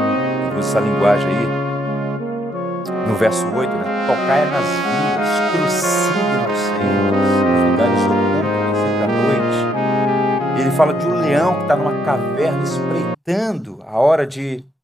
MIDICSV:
0, 0, Header, 1, 5, 480
1, 0, Start_track
1, 0, Key_signature, -5, "major"
1, 0, Tempo, 668896
1, 367, Time_signature, 3, 2, 24, 8
1, 2765, Tempo, 655738
1, 9570, End_track
2, 0, Start_track
2, 0, Title_t, "Cornet"
2, 0, Program_c, 0, 56
2, 0, Note_on_c, 0, 75, 85
2, 245, Note_off_c, 0, 75, 0
2, 367, Note_on_c, 0, 73, 65
2, 1554, Note_off_c, 0, 73, 0
2, 1820, Note_on_c, 0, 73, 72
2, 2039, Note_off_c, 0, 73, 0
2, 2057, Note_on_c, 0, 75, 67
2, 2286, Note_off_c, 0, 75, 0
2, 2290, Note_on_c, 0, 73, 84
2, 2523, Note_off_c, 0, 73, 0
2, 2526, Note_on_c, 0, 77, 75
2, 2756, Note_off_c, 0, 77, 0
2, 2760, Note_on_c, 0, 77, 77
2, 3004, Note_on_c, 0, 75, 82
2, 3015, Note_off_c, 0, 77, 0
2, 3241, Note_off_c, 0, 75, 0
2, 3245, Note_on_c, 0, 73, 73
2, 3482, Note_off_c, 0, 73, 0
2, 3488, Note_on_c, 0, 78, 83
2, 3726, Note_on_c, 0, 77, 96
2, 3737, Note_off_c, 0, 78, 0
2, 3964, Note_on_c, 0, 75, 88
2, 3975, Note_off_c, 0, 77, 0
2, 4199, Note_off_c, 0, 75, 0
2, 4204, Note_on_c, 0, 73, 88
2, 4439, Note_off_c, 0, 73, 0
2, 4444, Note_on_c, 0, 77, 81
2, 4679, Note_on_c, 0, 72, 79
2, 4690, Note_off_c, 0, 77, 0
2, 5150, Note_off_c, 0, 72, 0
2, 5154, Note_on_c, 0, 75, 92
2, 5625, Note_off_c, 0, 75, 0
2, 5637, Note_on_c, 0, 70, 83
2, 6105, Note_off_c, 0, 70, 0
2, 6116, Note_on_c, 0, 72, 75
2, 6419, Note_off_c, 0, 72, 0
2, 6591, Note_on_c, 0, 75, 89
2, 7043, Note_off_c, 0, 75, 0
2, 7074, Note_on_c, 0, 80, 69
2, 7549, Note_off_c, 0, 80, 0
2, 7558, Note_on_c, 0, 77, 58
2, 7784, Note_off_c, 0, 77, 0
2, 7796, Note_on_c, 0, 75, 69
2, 8273, Note_off_c, 0, 75, 0
2, 8282, Note_on_c, 0, 73, 69
2, 8525, Note_on_c, 0, 75, 65
2, 8536, Note_off_c, 0, 73, 0
2, 9009, Note_on_c, 0, 73, 61
2, 9020, Note_off_c, 0, 75, 0
2, 9570, Note_off_c, 0, 73, 0
2, 9570, End_track
3, 0, Start_track
3, 0, Title_t, "Trumpet"
3, 0, Program_c, 1, 56
3, 0, Note_on_c, 1, 63, 72
3, 357, Note_off_c, 1, 63, 0
3, 364, Note_on_c, 1, 65, 82
3, 1552, Note_off_c, 1, 65, 0
3, 2054, Note_on_c, 1, 60, 77
3, 2528, Note_on_c, 1, 58, 66
3, 2539, Note_off_c, 1, 60, 0
3, 2754, Note_off_c, 1, 58, 0
3, 2759, Note_on_c, 1, 60, 89
3, 3244, Note_on_c, 1, 61, 102
3, 3255, Note_off_c, 1, 60, 0
3, 3727, Note_off_c, 1, 61, 0
3, 3731, Note_on_c, 1, 63, 95
3, 4198, Note_off_c, 1, 63, 0
3, 4209, Note_on_c, 1, 65, 98
3, 4675, Note_off_c, 1, 65, 0
3, 4683, Note_on_c, 1, 63, 89
3, 4913, Note_off_c, 1, 63, 0
3, 4917, Note_on_c, 1, 65, 85
3, 5151, Note_off_c, 1, 65, 0
3, 5157, Note_on_c, 1, 63, 86
3, 5388, Note_off_c, 1, 63, 0
3, 5393, Note_on_c, 1, 67, 74
3, 5626, Note_off_c, 1, 67, 0
3, 5630, Note_on_c, 1, 67, 81
3, 5865, Note_off_c, 1, 67, 0
3, 5869, Note_on_c, 1, 65, 82
3, 6105, Note_on_c, 1, 63, 86
3, 6116, Note_off_c, 1, 65, 0
3, 6337, Note_off_c, 1, 63, 0
3, 6341, Note_on_c, 1, 68, 75
3, 6581, Note_off_c, 1, 68, 0
3, 6586, Note_on_c, 1, 67, 83
3, 6823, Note_on_c, 1, 65, 72
3, 6834, Note_off_c, 1, 67, 0
3, 7068, Note_off_c, 1, 65, 0
3, 7079, Note_on_c, 1, 63, 78
3, 7311, Note_off_c, 1, 63, 0
3, 7316, Note_on_c, 1, 67, 74
3, 7553, Note_off_c, 1, 67, 0
3, 7557, Note_on_c, 1, 68, 67
3, 7916, Note_off_c, 1, 68, 0
3, 8041, Note_on_c, 1, 68, 63
3, 8515, Note_off_c, 1, 68, 0
3, 8524, Note_on_c, 1, 67, 63
3, 9010, Note_on_c, 1, 65, 70
3, 9021, Note_off_c, 1, 67, 0
3, 9240, Note_off_c, 1, 65, 0
3, 9245, Note_on_c, 1, 63, 68
3, 9570, Note_off_c, 1, 63, 0
3, 9570, End_track
4, 0, Start_track
4, 0, Title_t, "Trombone"
4, 0, Program_c, 2, 57
4, 0, Note_on_c, 2, 60, 81
4, 355, Note_off_c, 2, 60, 0
4, 366, Note_on_c, 2, 56, 68
4, 1114, Note_off_c, 2, 56, 0
4, 1335, Note_on_c, 2, 56, 70
4, 1561, Note_off_c, 2, 56, 0
4, 1572, Note_on_c, 2, 58, 71
4, 1805, Note_off_c, 2, 58, 0
4, 1810, Note_on_c, 2, 53, 66
4, 2033, Note_off_c, 2, 53, 0
4, 2046, Note_on_c, 2, 54, 76
4, 2282, Note_off_c, 2, 54, 0
4, 2289, Note_on_c, 2, 53, 79
4, 2522, Note_off_c, 2, 53, 0
4, 2527, Note_on_c, 2, 56, 71
4, 2759, Note_off_c, 2, 56, 0
4, 2764, Note_on_c, 2, 56, 70
4, 3000, Note_off_c, 2, 56, 0
4, 3005, Note_on_c, 2, 54, 76
4, 3241, Note_off_c, 2, 54, 0
4, 3244, Note_on_c, 2, 53, 71
4, 3481, Note_off_c, 2, 53, 0
4, 3488, Note_on_c, 2, 56, 82
4, 3720, Note_off_c, 2, 56, 0
4, 3724, Note_on_c, 2, 56, 78
4, 3960, Note_off_c, 2, 56, 0
4, 3968, Note_on_c, 2, 54, 78
4, 4202, Note_off_c, 2, 54, 0
4, 4205, Note_on_c, 2, 53, 86
4, 4437, Note_off_c, 2, 53, 0
4, 4442, Note_on_c, 2, 56, 94
4, 4677, Note_off_c, 2, 56, 0
4, 4680, Note_on_c, 2, 56, 81
4, 5159, Note_on_c, 2, 60, 97
4, 5170, Note_off_c, 2, 56, 0
4, 5632, Note_off_c, 2, 60, 0
4, 5636, Note_on_c, 2, 58, 95
4, 5991, Note_off_c, 2, 58, 0
4, 6115, Note_on_c, 2, 56, 81
4, 6854, Note_off_c, 2, 56, 0
4, 7073, Note_on_c, 2, 56, 80
4, 7528, Note_off_c, 2, 56, 0
4, 7558, Note_on_c, 2, 53, 67
4, 8497, Note_off_c, 2, 53, 0
4, 8528, Note_on_c, 2, 55, 58
4, 8998, Note_off_c, 2, 55, 0
4, 9008, Note_on_c, 2, 53, 69
4, 9570, Note_off_c, 2, 53, 0
4, 9570, End_track
5, 0, Start_track
5, 0, Title_t, "Bass trombone"
5, 0, Program_c, 3, 57
5, 0, Note_on_c, 3, 44, 75
5, 119, Note_off_c, 3, 44, 0
5, 123, Note_on_c, 3, 48, 62
5, 361, Note_off_c, 3, 48, 0
5, 365, Note_on_c, 3, 49, 80
5, 1553, Note_off_c, 3, 49, 0
5, 4921, Note_on_c, 3, 43, 104
5, 5399, Note_on_c, 3, 41, 99
5, 5410, Note_off_c, 3, 43, 0
5, 5629, Note_off_c, 3, 41, 0
5, 5634, Note_on_c, 3, 43, 94
5, 6103, Note_off_c, 3, 43, 0
5, 6109, Note_on_c, 3, 44, 99
5, 6590, Note_on_c, 3, 46, 91
5, 6601, Note_off_c, 3, 44, 0
5, 7066, Note_off_c, 3, 46, 0
5, 7071, Note_on_c, 3, 48, 77
5, 7547, Note_off_c, 3, 48, 0
5, 7557, Note_on_c, 3, 49, 63
5, 8014, Note_off_c, 3, 49, 0
5, 8041, Note_on_c, 3, 46, 55
5, 8283, Note_on_c, 3, 44, 59
5, 8294, Note_off_c, 3, 46, 0
5, 8526, Note_off_c, 3, 44, 0
5, 8529, Note_on_c, 3, 48, 55
5, 8762, Note_off_c, 3, 48, 0
5, 8766, Note_on_c, 3, 46, 54
5, 8998, Note_off_c, 3, 46, 0
5, 9002, Note_on_c, 3, 49, 65
5, 9238, Note_off_c, 3, 49, 0
5, 9243, Note_on_c, 3, 48, 68
5, 9478, Note_on_c, 3, 46, 73
5, 9489, Note_off_c, 3, 48, 0
5, 9570, Note_off_c, 3, 46, 0
5, 9570, End_track
0, 0, End_of_file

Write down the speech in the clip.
Ele usa essa linguagem aí no verso 8, né? Tocai nas vilas, trucida inocentes, nos lugares ocultos, né? sempre à noite. Ele fala de um leão que está numa caverna espreitando a hora de